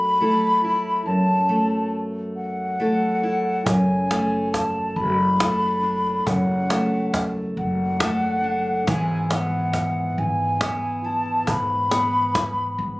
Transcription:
Already playing: steel-string acoustic guitar F#2 A3 A4, flute B5
0.21 steel-string acoustic guitar A3 E4 A4
0.64 steel-string acoustic guitar E4
1.06 steel-string acoustic guitar F#2, flute A5
1.49 steel-string acoustic guitar A3
2.36 flute F#5
2.80 steel-string acoustic guitar A3 E4 A4
3.23 steel-string acoustic guitar E4
3.65 upright bass F#1, steel-string acoustic guitar F#2, flute G#5, cajon bass
4.11 steel-string acoustic guitar A3, cajon slap
4.52 flute A5, cajon bass, cajon slap
4.96 upright bass F#1, flute B5, cajon slap
5.40 steel-string acoustic guitar A3 D4 A4, cajon bass, cajon slap
5.83 steel-string acoustic guitar D4
6.06 cajon slap
6.27 upright bass F#1, steel-string acoustic guitar F#2, flute F#5, cajon bass
6.70 steel-string acoustic guitar A3, cajon slap
7.14 cajon bass, cajon slap
7.57 upright bass F#1, flute F#5, cajon slap
8.00 steel-string acoustic guitar A3 D4 A4, cajon bass, cajon slap
8.44 steel-string acoustic guitar D4
8.66 cajon slap
8.87 upright bass G#1, steel-string acoustic guitar G#2 E3 B3 E4 G#4, flute G#5, cajon bass
9.31 steel-string acoustic guitar B3, flute F#5, cajon slap
9.73 cajon bass, cajon slap
10.18 upright bass G#1, flute G#5, cajon slap
10.61 steel-string acoustic guitar B3 E4, cajon bass, cajon slap
11.04 steel-string acoustic guitar E4, flute A5
11.25 cajon slap
11.47 upright bass G#1, steel-string acoustic guitar G#2, flute B5, cajon bass
11.70 cajon slap
11.91 steel-string acoustic guitar B3, cajon slap
12.35 cajon bass, cajon slap
12.78 upright bass G#1, cajon slap

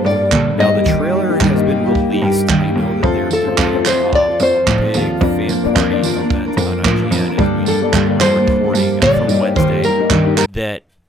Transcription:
Already playing: upright piano A#3 G4 A4 D5
0.04 cello G2, steel-string acoustic guitar G3 A#3 D4 A4, nylon-string guitar D5
0.31 steel-string acoustic guitar G2 D3 G3 A#3 D4 A4, cello A#2, kick, clap
0.49 steel-string acoustic guitar G3 A#3 D4 A4
0.58 cello G2, steel-string acoustic guitar G3 A#3 D#4, upright piano A#3 D#4 F#4 D#5, nylon-string guitar D#5
0.62 steel-string acoustic guitar G4, upright piano G4
0.75 steel-string acoustic guitar G3 A#3 D#4 G4
0.86 steel-string acoustic guitar G2 D#3 G3 A#3 D#4 G4, kick
1.13 steel-string acoustic guitar G3 A#3 D#4 G4
1.28 steel-string acoustic guitar G3 A#3 D#4 G4, upright piano A#3 D#4 G4 D#5
1.40 steel-string acoustic guitar G2 D#3 G3 A#3 D#4 G4, cello G2, kick, clap
1.55 upright piano A#3 D#4 G4 D#5
1.67 steel-string acoustic guitar G3 A#3 D#4 G4
1.84 steel-string acoustic guitar G3 A#3 D#4 G4
1.95 kick
2.10 steel-string acoustic guitar G3 A#3 D#4 G4
2.21 cello G2, steel-string acoustic guitar G3 A#3 D#4 G4
2.49 steel-string acoustic guitar G2 D#3 G3 A#3 D#4 G4, cello G2, kick, clap
2.65 steel-string acoustic guitar G3 A#3 D#4 G4
2.76 cello D#2, steel-string acoustic guitar G3 A#3 D#4 G4
3.02 cello F2, steel-string acoustic guitar F3 C4 F4 A4, upright piano A3 C4 F4 C5, kick
3.30 steel-string acoustic guitar F3 C4 F4 A4, nylon-string guitar A4, tambourine
3.46 upright piano A3 C4 F4 C5, steel-string acoustic guitar C4 F4 A4
3.58 cello F2, steel-string acoustic guitar F3 C4 F4 A4, kick, clap
3.73 upright piano A3 C4 F4 C5
3.85 steel-string acoustic guitar F3 C4 F4 A4, nylon-string guitar C5, clap, tambourine
4.01 steel-string acoustic guitar C4 F4 A4
4.13 nylon-string guitar D5, kick
4.28 steel-string acoustic guitar C4 F4 A4
4.39 cello F2, steel-string acoustic guitar F3 C4 F4 A4, tambourine
4.43 nylon-string guitar C5
4.66 cello A2, steel-string acoustic guitar F3 C4 F4 A4, kick, clap
4.83 steel-string acoustic guitar C4 F4 A4
4.93 cello D#2, steel-string acoustic guitar F3 C4 F4 A4, nylon-string guitar F4, tambourine
5.20 cello F2, steel-string acoustic guitar F3 A#3 D4 A#4, upright piano A#3 D4 F4 D5, kick
5.47 steel-string acoustic guitar F3 A#3 D4 A#4, tambourine
5.63 upright piano A#3 D4 F4 D5, steel-string acoustic guitar A#3 D4 A#4
5.75 cello F2, steel-string acoustic guitar F3 A#3 D4 A#4, kick, clap
5.91 upright piano A#3 D4 F4 D5
6.02 steel-string acoustic guitar F3 A#3 D4 A#4, tambourine
6.18 steel-string acoustic guitar A#3 D4 A#4
6.30 kick
6.45 steel-string acoustic guitar A#3 D4 A#4
6.56 cello F2, steel-string acoustic guitar F3 A#3 D4 A#4, tambourine
6.83 cello A2, steel-string acoustic guitar F3 A#3 D4 A#4, kick, clap
7.01 steel-string acoustic guitar A#3 D4 A#4
7.11 cello F2, steel-string acoustic guitar F3 A#3 D4 A#4, tambourine
7.28 steel-string acoustic guitar A#3 D4 A#4
7.37 cello G2, steel-string acoustic guitar G2 D3 G3 A#3 D4 A4, upright piano A#3 G4 A4 D5, kick
7.65 steel-string acoustic guitar G3 A#3 D4 A4, nylon-string guitar A4, tambourine
7.80 steel-string acoustic guitar G3 A#3 D4 A4, upright piano A#3 G4 A4 D5
7.92 steel-string acoustic guitar G2 D3 G3 A#3 D4 A4, cello G2, kick, clap
8.08 upright piano A#3 G4 A4 D5
8.19 steel-string acoustic guitar G3 A#3 D4 A4, nylon-string guitar C5, clap, tambourine
8.36 steel-string acoustic guitar G3 A#3 D4 A4
8.48 kick
8.63 steel-string acoustic guitar G3 A#3 D4 A4
8.74 cello G2, steel-string acoustic guitar G3 A#3 D4 A4, tambourine
9.01 steel-string acoustic guitar G2 D3 G3 A#3 D4 A4, cello A#2, nylon-string guitar D5, kick, clap
9.18 steel-string acoustic guitar G3 A#3 D4 A4
9.27 cello G2, steel-string acoustic guitar G3 A#3 D#4 G4, upright piano A#3 D#4 G4 D#5, tambourine
9.55 steel-string acoustic guitar G2 D#3 G3 A#3 D#4 G4, nylon-string guitar C5, kick
9.82 steel-string acoustic guitar G3 A#3 D#4 G4, nylon-string guitar A#4, tambourine
9.98 steel-string acoustic guitar G3 A#3 D#4 G4, upright piano A#3 D#4 G4 D#5
10.10 cello G2, steel-string acoustic guitar G2 D#3 G3 A#3 D#4 G4, kick, clap
10.26 upright piano A#3 D#4 G4 D#5
10.37 steel-string acoustic guitar G3 A#3 D#4 G4, nylon-string guitar A#4, clap, tambourine

